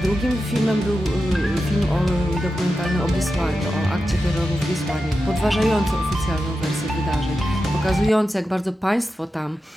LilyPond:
<<
  \new Staff \with { instrumentName = "Lead electric guitar" } { \time 4/4 \key d \minor \tempo 4 = 119 d''8 r2 c''16 d''4 c''16 | a'8 d'8 r8 d''16 a'16 d''16 d''16 a'16 d''16 d''4~ | d''4 r8 f''4 a''16 d'''16 a''8 d'''8 | c'''4. a''8 r8 c'''8 a''16 gis''16 g''16 r16 | }
  \new Staff \with { instrumentName = "Tonewheel organ" } { \time 4/4 \key d \minor <f a d'>1~ | <f a d'>1 | <f a d'>1~ | <f a d'>1 | }
  \new Staff \with { instrumentName = "Overdriven electric guitar" } { \clef bass \time 4/4 \key d \minor d4 d'8 d8 c'8 g8 d8 d8 | d4 d'8 d8 c'8 g8 g8 gis8 | d4 d'8 d8 c'8 g8 d8 d8 | d4 d'8 d8 c'8 g8 d8 d8 | }
  \new Staff \with { instrumentName = "Picked electric bass" } { \clef bass \time 4/4 \key d \minor d,4 d8 d,8 c8 g,8 d,8 d,8 | d,4 d8 d,8 c8 g,8 g,8 gis,8 | d,4 d8 d,8 c8 g,8 d,8 d,8 | d,4 d8 d,8 c8 g,8 d,8 d,8 | }
  \new DrumStaff \with { instrumentName = "Drums" } \drummode { \time 4/4 <bd cymr>8 cymr8 <cymr sn>8 cymr8 <bd cymr>16 sn16 <bd cymr>16 sn16 <cymr sn>8 <bd cymr>8 | <bd cymr>8 cymr8 <cymr sn>8 cymr8 <bd cymr>8 <bd cymr>16 sn16 sn8 toml16 tomfh16 | <cymc bd>8 cymr8 <cymr sn>8 cymr8 <bd cymr>8 <bd cymr>16 sn16 <cymr sn>8 <bd cymr>8 | <bd cymr>8 cymr8 <cymr sn>8 cymr8 <bd cymr>16 sn16 <bd cymr>16 sn16 <cymr sn>8 <bd cymr>8 | }
>>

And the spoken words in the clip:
Drugim filmem był y, film o, dokumentalny o Biesłanie, o akcie terroru w Biesłanie, podważający oficjalną wersję wydarzeń, pokazujący jak bardzo państwo tam